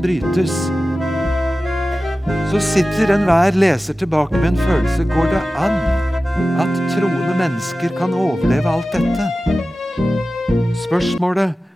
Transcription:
Already playing: C2 C3 E3 G3 C4 E4
0.20 F2 C3 D#3 G#3 C4 F4 G#4 C5
0.46 C4 G#4 C5
0.98 E4 C5 E5
1.25 C2
1.63 F4 C#5 F5
2.01 G4 E5 G5
2.26 G#1 D#3 G#3 C4 D#4 F4 G#4 C5 F5
2.53 G4 D#5 G5
2.78 G#4 D#5 G#5
3.30 G#1
4.30 A#1 F3 G#3 C#4 F4 A#4 C#5
4.57 D#4 C5 D#5
4.83 F4 C#5 F5
5.09 D#4 C5 D#5
5.34 C2
5.61 E4 C5 E5
5.86 C2
6.11 E4 C5 E5
6.24 F4 C5 F5
6.35 C3 F3 G#3 C4 G4
7.91 C5
8.04 A#4
8.43 A#1 F3 A#3 C#4 F4 C5
8.55 D#5
8.94 F1 F3 A#3 C#4 F4 C5 C#5
9.07 F5
9.46 D#2 D#3 G3 A#3 D#4 G4 D#5
9.59 C#5
9.71 C#5
9.96 A#1 D#3 G3 A#3 D#4 G4 C5
10.48 A#1 F3 A#3 C#4 F4 A#4
10.99 F1 F3 A#3 C#4 F4 C#5

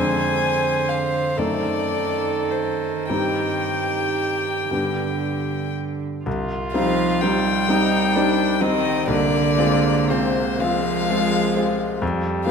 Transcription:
Already playing: F2 D3 G#3 C4 D4 C5 G#5
0.90 F5
1.37 F#2 D#3 A3 C4 D#4 A4 D5
2.51 C5
3.09 G2 G3 C4 D#4 G4 G5
4.71 G2 D3 G3 B3 D4
6.26 C2 F4
6.73 F3 G3 C4 D#4 F5
7.22 G3 C4 D#4 G5
7.69 G3 C4 D#4
8.16 G3 C4 D4 D#4
8.61 D#3 G3 C4 D#4 D#5
9.08 C2 D3 A#3 D5
9.58 G#3 C4 F4
10.10 C3 G#3 C4 F4 C5
10.60 F3 G#3 C4 F4 F5
11.10 G#3 C4 F4
11.56 G#3 C4 F4
12.02 F2 G3
12.46 G3 B3 G4 F5

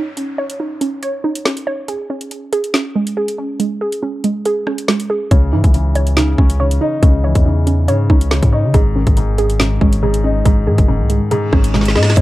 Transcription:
Already playing: C#4 D#4 C#5, downlifter
0.17 C#4, closed hi-hat
0.38 C#5
0.50 closed hi-hat
0.60 D#4
0.81 C#4, closed hi-hat
1.03 C#5, closed hi-hat
1.24 D#4
1.35 closed hi-hat
1.46 C#4, snare
1.57 closed hi-hat
1.67 C#5
1.88 G#4, closed hi-hat
2.10 C#4
2.21 closed hi-hat
2.31 closed hi-hat
2.53 G#4, closed hi-hat
2.64 closed hi-hat
2.74 C#4, snare
2.95 G#3
3.07 closed hi-hat
3.17 G#4
3.28 closed hi-hat
3.38 C#4
3.60 G#3, closed hi-hat
3.81 G#4
3.92 closed hi-hat
4.03 C#4
4.24 G#3, closed hi-hat
4.45 G#4, closed hi-hat
4.67 C#4, cross-stick
4.78 closed hi-hat
4.88 G#3, snare
5.00 closed hi-hat
5.10 G#4
5.31 C#2 C#3 C#5, kick, closed hi-hat
5.53 G#2 E3 D#4
5.64 C#2, kick, closed hi-hat
5.74 C#3, closed hi-hat
5.95 C#5, closed hi-hat
6.07 closed hi-hat
6.17 C#3 D#4, snare
6.38 C#2 C#4, kick
6.50 closed hi-hat
6.60 C#3 C#5
6.71 closed hi-hat
6.81 D#4
7.03 C#2 C#3 C#4, kick, closed hi-hat
7.24 E3 C#5
7.35 E2, kick, closed hi-hat
7.45 C#3 D#4
7.67 C#4, closed hi-hat
7.88 G#2 C#3 C#5, closed hi-hat
8.10 C#2 C#4 D#4, kick
8.21 closed hi-hat
8.31 C#3 C#4, snare
8.43 G#2, kick, closed hi-hat
8.53 D#4 C#5
8.64 C#3
8.74 G#1 G#2 G#4, kick, closed hi-hat
8.96 D#3 C#4
9.07 G#1, kick, closed hi-hat
9.17 G#2, closed hi-hat
9.38 G#4, closed hi-hat
9.50 closed hi-hat
9.60 G#2 C#4, snare
9.81 G#1 G#3 C#4, kick
9.93 closed hi-hat
10.03 G#2 G#4
10.14 closed hi-hat
10.24 C#4 D#4
10.45 G#1 G#2 G#3, kick, closed hi-hat
10.67 G#2 D#3 G#4
10.78 F#1, kick, closed hi-hat
10.88 G#2 C#4
11.00 C2
11.10 G#3, closed hi-hat
11.31 G#2 G#4, closed hi-hat, reverse cymbal
11.53 G#1 C#4, kick, cross-stick
11.64 closed hi-hat
11.74 G#2 G#3, snare
11.81 snare
11.85 snare, closed hi-hat
11.95 G#2 D#4 G#4, snare
12.03 snare
12.10 snare
12.17 C#2 C#3 C#5, kick, closed hi-hat, impact

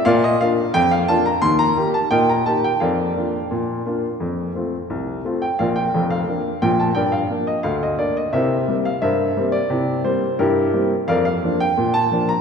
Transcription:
0.05 A#2 A#4 D5 F5
0.24 D#5
0.41 A#3 D4 F4 F5
0.74 F2 G5
0.91 F5
1.08 A#3 D4 F4 A5
1.26 A#5
1.42 D#2 C6
1.59 A#5
1.77 A#3 D#4 G4
1.94 A5
2.11 A#2 A#4 D#5 G5
2.29 A#5
2.46 A#3 D#4 G4 A5
2.64 G5
2.80 F2 A#4 D5 F5
3.16 A#3 D4 F4
3.51 A#2
3.86 A#3 D4 F4
4.20 F2
4.55 A3 C4 F4
4.90 C2
5.25 A3 C4 F4
5.42 G5
5.59 A#1 A#2 A#4 D5 F5
5.76 G5
5.94 F1 F2
6.10 F5
6.28 A#3 D4
6.62 A#1 A#2 G5
6.80 A5
6.95 G2 A#3 A#4 D5 G5
7.12 F5
7.30 A#3 D4
7.47 D#5
7.63 D2 F5
7.83 D#5
7.99 A#3 D4 D5
8.17 D#5
8.33 C3 E4 A#4 C5 E5
8.68 G3 A#3 C4
8.85 F5
9.02 G2 A#4 C5 E5
9.37 G3 A#3 C4
9.52 D5
9.70 C3 E4
10.04 G3 A#3 C4 C5
10.39 G2 E4 G4 A#4
10.74 G3 A#3 C4
11.08 F2 A#4 D5 F5
11.25 F5
11.43 F3 A#3 D4
11.60 G5
11.78 A#2
11.94 A5
12.12 F3 A#3 D4
12.29 A#5

